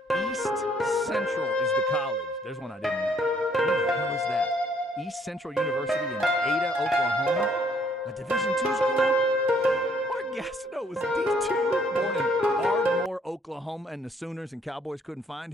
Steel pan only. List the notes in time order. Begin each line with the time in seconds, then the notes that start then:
0.10 C5
0.45 G#4
0.80 A#4
1.14 C5
2.84 D#5
3.19 A#4
3.55 C5
3.59 A#4
3.68 C5
3.89 F5
5.57 C5
5.89 D#5
6.23 F5
6.86 G#5
6.92 F5
7.27 C5
7.36 C5 D#5
8.31 C5
8.65 G#4
8.81 C5
8.98 C5
9.49 A#4
9.65 C5
10.96 C5
11.03 A#4
11.26 G#4
11.50 A#4
11.72 C5
11.95 C5
12.20 A#4
12.43 G#4
12.65 A#4
12.86 C5